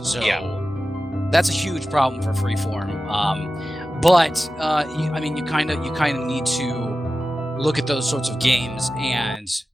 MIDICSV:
0, 0, Header, 1, 2, 480
1, 0, Start_track
1, 0, Key_signature, 1, "minor"
1, 0, Tempo, 717703
1, 47, Time_signature, 4, 2, 24, 8
1, 1008, Tempo, 693642
1, 6439, End_track
2, 0, Start_track
2, 0, Title_t, "Harp"
2, 0, Program_c, 0, 46
2, 0, Note_on_c, 0, 64, 33
2, 0, Note_on_c, 0, 67, 39
2, 0, Note_on_c, 0, 79, 48
2, 32, Note_on_c, 0, 36, 48
2, 36, Note_on_c, 0, 76, 45
2, 144, Note_on_c, 0, 84, 57
2, 267, Note_off_c, 0, 76, 0
2, 270, Note_on_c, 0, 43, 39
2, 275, Note_on_c, 0, 76, 47
2, 377, Note_off_c, 0, 67, 0
2, 385, Note_on_c, 0, 67, 44
2, 497, Note_off_c, 0, 79, 0
2, 505, Note_on_c, 0, 79, 49
2, 509, Note_on_c, 0, 60, 41
2, 550, Note_off_c, 0, 64, 0
2, 621, Note_off_c, 0, 84, 0
2, 629, Note_on_c, 0, 84, 45
2, 741, Note_off_c, 0, 43, 0
2, 744, Note_off_c, 0, 76, 0
2, 749, Note_on_c, 0, 43, 45
2, 752, Note_on_c, 0, 76, 45
2, 872, Note_off_c, 0, 67, 0
2, 880, Note_on_c, 0, 67, 39
2, 992, Note_off_c, 0, 36, 0
2, 994, Note_off_c, 0, 76, 0
2, 998, Note_on_c, 0, 36, 47
2, 1004, Note_on_c, 0, 76, 46
2, 1114, Note_off_c, 0, 84, 0
2, 1123, Note_on_c, 0, 84, 49
2, 1245, Note_off_c, 0, 76, 0
2, 1246, Note_off_c, 0, 60, 0
2, 1253, Note_on_c, 0, 60, 43
2, 1255, Note_on_c, 0, 76, 49
2, 1356, Note_off_c, 0, 67, 0
2, 1365, Note_on_c, 0, 67, 48
2, 1466, Note_off_c, 0, 43, 0
2, 1466, Note_off_c, 0, 79, 0
2, 1471, Note_on_c, 0, 43, 47
2, 1477, Note_on_c, 0, 79, 53
2, 1593, Note_off_c, 0, 84, 0
2, 1601, Note_on_c, 0, 84, 52
2, 1710, Note_off_c, 0, 76, 0
2, 1712, Note_off_c, 0, 60, 0
2, 1718, Note_on_c, 0, 60, 45
2, 1721, Note_on_c, 0, 76, 46
2, 1840, Note_off_c, 0, 67, 0
2, 1848, Note_on_c, 0, 67, 43
2, 1954, Note_on_c, 0, 39, 58
2, 1961, Note_on_c, 0, 78, 49
2, 1971, Note_off_c, 0, 43, 0
2, 1971, Note_off_c, 0, 79, 0
2, 1974, Note_off_c, 0, 36, 0
2, 1975, Note_off_c, 0, 76, 0
2, 1975, Note_off_c, 0, 84, 0
2, 1977, Note_off_c, 0, 60, 0
2, 1982, Note_off_c, 0, 67, 0
2, 2073, Note_on_c, 0, 83, 59
2, 2185, Note_off_c, 0, 78, 0
2, 2191, Note_on_c, 0, 51, 45
2, 2195, Note_on_c, 0, 78, 52
2, 2312, Note_on_c, 0, 66, 44
2, 2423, Note_off_c, 0, 78, 0
2, 2428, Note_on_c, 0, 59, 44
2, 2433, Note_on_c, 0, 78, 53
2, 2546, Note_off_c, 0, 83, 0
2, 2555, Note_on_c, 0, 83, 45
2, 2678, Note_off_c, 0, 51, 0
2, 2679, Note_off_c, 0, 78, 0
2, 2685, Note_on_c, 0, 51, 47
2, 2689, Note_on_c, 0, 78, 52
2, 2798, Note_off_c, 0, 66, 0
2, 2806, Note_on_c, 0, 66, 47
2, 2911, Note_off_c, 0, 78, 0
2, 2916, Note_off_c, 0, 39, 0
2, 2919, Note_on_c, 0, 78, 46
2, 2924, Note_on_c, 0, 39, 44
2, 3040, Note_off_c, 0, 83, 0
2, 3048, Note_on_c, 0, 83, 53
2, 3150, Note_off_c, 0, 78, 0
2, 3153, Note_off_c, 0, 59, 0
2, 3159, Note_on_c, 0, 78, 54
2, 3161, Note_on_c, 0, 59, 47
2, 3278, Note_off_c, 0, 66, 0
2, 3286, Note_on_c, 0, 66, 47
2, 3389, Note_off_c, 0, 78, 0
2, 3392, Note_off_c, 0, 51, 0
2, 3397, Note_on_c, 0, 78, 62
2, 3400, Note_on_c, 0, 51, 54
2, 3514, Note_off_c, 0, 83, 0
2, 3522, Note_on_c, 0, 83, 54
2, 3641, Note_off_c, 0, 59, 0
2, 3642, Note_off_c, 0, 78, 0
2, 3648, Note_on_c, 0, 59, 49
2, 3652, Note_on_c, 0, 78, 54
2, 3756, Note_off_c, 0, 66, 0
2, 3764, Note_on_c, 0, 66, 46
2, 3891, Note_on_c, 0, 40, 63
2, 3895, Note_on_c, 0, 76, 53
2, 3903, Note_off_c, 0, 51, 0
2, 3903, Note_off_c, 0, 66, 0
2, 3905, Note_off_c, 0, 39, 0
2, 3907, Note_off_c, 0, 78, 0
2, 4009, Note_off_c, 0, 83, 0
2, 4017, Note_on_c, 0, 83, 64
2, 4115, Note_off_c, 0, 76, 0
2, 4122, Note_on_c, 0, 47, 49
2, 4126, Note_on_c, 0, 76, 57
2, 4238, Note_on_c, 0, 67, 54
2, 4361, Note_on_c, 0, 79, 56
2, 4465, Note_off_c, 0, 83, 0
2, 4473, Note_on_c, 0, 83, 56
2, 4587, Note_off_c, 0, 47, 0
2, 4590, Note_off_c, 0, 76, 0
2, 4594, Note_on_c, 0, 47, 48
2, 4600, Note_on_c, 0, 76, 58
2, 4707, Note_off_c, 0, 67, 0
2, 4716, Note_on_c, 0, 67, 49
2, 4831, Note_off_c, 0, 76, 0
2, 4835, Note_off_c, 0, 40, 0
2, 4840, Note_on_c, 0, 76, 53
2, 4844, Note_on_c, 0, 40, 50
2, 4940, Note_off_c, 0, 83, 0
2, 4948, Note_on_c, 0, 83, 60
2, 5060, Note_off_c, 0, 76, 0
2, 5069, Note_on_c, 0, 76, 53
2, 5188, Note_off_c, 0, 67, 0
2, 5196, Note_on_c, 0, 67, 55
2, 5300, Note_off_c, 0, 47, 0
2, 5301, Note_off_c, 0, 79, 0
2, 5307, Note_on_c, 0, 47, 54
2, 5310, Note_on_c, 0, 79, 57
2, 5429, Note_off_c, 0, 83, 0
2, 5438, Note_on_c, 0, 83, 57
2, 5546, Note_off_c, 0, 76, 0
2, 5554, Note_on_c, 0, 76, 50
2, 5666, Note_off_c, 0, 67, 0
2, 5675, Note_on_c, 0, 67, 46
2, 5778, Note_off_c, 0, 76, 0
2, 5787, Note_on_c, 0, 36, 65
2, 5788, Note_on_c, 0, 76, 55
2, 5816, Note_off_c, 0, 47, 0
2, 5816, Note_off_c, 0, 79, 0
2, 5818, Note_off_c, 0, 67, 0
2, 5820, Note_off_c, 0, 83, 0
2, 5824, Note_off_c, 0, 40, 0
2, 5825, Note_off_c, 0, 59, 0
2, 5915, Note_on_c, 0, 81, 67
2, 6025, Note_off_c, 0, 76, 0
2, 6029, Note_on_c, 0, 48, 49
2, 6033, Note_on_c, 0, 76, 50
2, 6157, Note_on_c, 0, 69, 46
2, 6265, Note_off_c, 0, 81, 0
2, 6273, Note_on_c, 0, 81, 50
2, 6388, Note_off_c, 0, 76, 0
2, 6396, Note_on_c, 0, 76, 55
2, 6439, Note_off_c, 0, 36, 0
2, 6439, Note_off_c, 0, 48, 0
2, 6439, Note_off_c, 0, 69, 0
2, 6439, Note_off_c, 0, 76, 0
2, 6439, Note_off_c, 0, 81, 0
2, 6439, End_track
0, 0, End_of_file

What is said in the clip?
So Yeah. that's a huge problem for freeform. Um, but uh, you, I mean, you kind of you kind of need to look at those sorts of games and